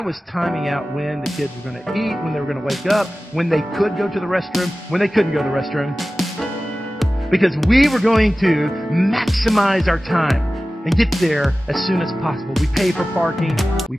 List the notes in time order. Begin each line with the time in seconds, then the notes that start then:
0.42 G3 B3 D4
0.46 F#4
1.26 snare
1.87 G3 B3 D4 A4
2.06 G3 B3 D4 F#4
2.70 snare
2.90 snare
3.51 G3 B3 D4 A4
3.71 A3 C#4 D4 F#4
4.55 snare
5.16 A3 C#4 D4 B4
5.35 A3 C#4 D4
5.39 F#4
5.99 snare
6.19 snare
6.38 A3 C#4 D4
6.42 B4
6.99 A3 B3 D4 E4, kick
7.63 kick
7.84 snare
8.16 kick
8.44 A3 B3 D4 A4
8.64 A3 B3 D4 E4
9.28 kick, snare
9.48 snare
9.80 kick
10.09 A3 B3 D4 A4
10.28 F#3 A3 C#4 E4, kick
10.92 kick
11.12 snare
11.44 kick
11.73 F#3 A3 C#4 A4
11.93 F#3 A3 C#4
11.97 E4
12.56 kick, snare
12.77 snare
12.95 F#3 A3 C#4 A4
13.38 high tom
13.50 mid tom
13.57 D3 E3 G3 B3 D4 E4 G4 D5 F#5, kick, clap, closed hi-hat, riser
13.61 F#5
13.80 closed hi-hat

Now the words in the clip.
was timing out when the kids were going to eat, when they were going to wake up, when they could go to the restroom, when they couldn't go to the restroom. Because we were going to maximize our time and get there as soon as possible. We pay for parking, we